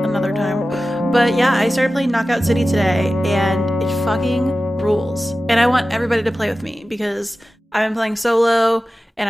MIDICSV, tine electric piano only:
0, 0, Header, 1, 2, 480
1, 0, Start_track
1, 0, Tempo, 500000
1, 8870, End_track
2, 0, Start_track
2, 0, Title_t, "Tine electric piano"
2, 0, Program_c, 0, 4
2, 0, Note_on_c, 0, 50, 64
2, 0, Note_on_c, 0, 56, 60
2, 0, Note_on_c, 0, 59, 62
2, 0, Note_on_c, 0, 62, 70
2, 937, Note_off_c, 0, 50, 0
2, 945, Note_off_c, 0, 56, 0
2, 953, Note_off_c, 0, 59, 0
2, 956, Note_on_c, 0, 53, 60
2, 961, Note_off_c, 0, 62, 0
2, 972, Note_on_c, 0, 56, 56
2, 991, Note_on_c, 0, 59, 59
2, 1006, Note_on_c, 0, 61, 68
2, 2302, Note_on_c, 0, 42, 83
2, 2310, Note_off_c, 0, 53, 0
2, 2319, Note_off_c, 0, 56, 0
2, 2327, Note_on_c, 0, 52, 71
2, 2328, Note_off_c, 0, 59, 0
2, 2336, Note_off_c, 0, 61, 0
2, 2354, Note_on_c, 0, 56, 76
2, 2379, Note_on_c, 0, 58, 71
2, 2405, Note_on_c, 0, 61, 92
2, 6371, Note_off_c, 0, 42, 0
2, 6396, Note_off_c, 0, 52, 0
2, 6423, Note_off_c, 0, 56, 0
2, 6448, Note_off_c, 0, 58, 0
2, 6475, Note_off_c, 0, 61, 0
2, 8870, End_track
0, 0, End_of_file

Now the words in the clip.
another time. But yeah, I started playing Knockout City today and it fucking rules. And I want everybody to play with me because I've been playing solo and